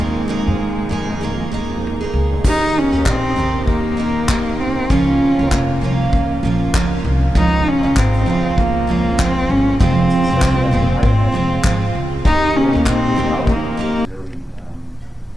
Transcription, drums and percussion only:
2.45 kick loud
2.45 crash medium
3.06 kick medium
3.06 clap medium
3.67 kick medium
4.29 kick loud
4.29 clap loud
4.90 kick loud
5.52 kick medium
5.52 clap medium
6.13 kick loud
6.74 kick loud
6.74 clap loud
7.35 kick loud
7.97 kick loud
7.97 clap medium
8.58 kick loud
9.19 kick medium
9.19 clap loud
9.81 kick loud
10.42 kick medium
10.42 clap medium
11.03 kick loud
11.64 kick loud
11.64 clap loud
12.25 kick loud
12.86 kick medium
12.86 clap medium
13.47 kick loud

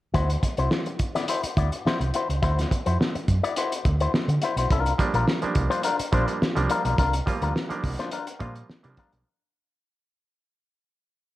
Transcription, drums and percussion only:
0.14 kick medium
0.14 closed hi-hat medium
0.30 closed hi-hat soft
0.43 kick medium
0.43 closed hi-hat medium
0.57 closed hi-hat soft
0.71 snare loud
0.86 closed hi-hat soft
0.99 kick medium
0.99 closed hi-hat medium
1.16 snare soft
1.16 closed hi-hat soft
1.28 closed hi-hat medium
1.43 closed hi-hat medium
1.57 kick medium
1.57 closed hi-hat medium
1.72 closed hi-hat soft
1.87 snare loud
2.01 closed hi-hat soft
2.14 closed hi-hat medium
2.30 closed hi-hat soft
2.43 kick medium
2.43 closed hi-hat medium
2.59 snare soft
2.59 closed hi-hat soft
2.71 kick medium
2.71 closed hi-hat medium
2.86 closed hi-hat soft
3.01 snare loud
3.15 closed hi-hat soft
3.28 kick medium
3.28 closed hi-hat medium
3.44 closed hi-hat soft
3.56 closed hi-hat medium
3.72 closed hi-hat medium
3.85 kick medium
3.85 closed hi-hat medium
4.00 closed hi-hat soft
4.14 snare loud
4.29 closed hi-hat soft
4.42 closed hi-hat medium
4.57 closed hi-hat medium
4.71 kick medium
4.71 closed hi-hat medium
4.86 closed hi-hat medium
4.99 kick medium
4.99 closed hi-hat medium
5.14 closed hi-hat soft
5.28 snare loud
5.42 closed hi-hat soft
5.55 kick medium
5.55 closed hi-hat medium
5.71 closed hi-hat soft
5.83 closed hi-hat medium
5.99 closed hi-hat medium
6.13 kick medium
6.13 closed hi-hat medium
6.28 closed hi-hat soft
6.42 snare loud
6.57 closed hi-hat soft
6.70 closed hi-hat medium
6.85 closed hi-hat soft
6.98 kick medium
6.98 closed hi-hat medium
7.13 closed hi-hat medium
7.27 kick medium
7.27 closed hi-hat medium
7.42 closed hi-hat soft
7.56 snare loud
7.70 closed hi-hat soft
7.84 kick medium
7.84 open hi-hat medium
7.99 snare soft
7.99 closed hi-hat soft
8.11 closed hi-hat medium
8.27 closed hi-hat medium
8.40 kick medium
8.40 closed hi-hat medium
8.55 closed hi-hat soft
8.70 snare loud
8.84 closed hi-hat soft
8.97 kick medium
8.97 closed hi-hat medium
9.12 closed hi-hat soft

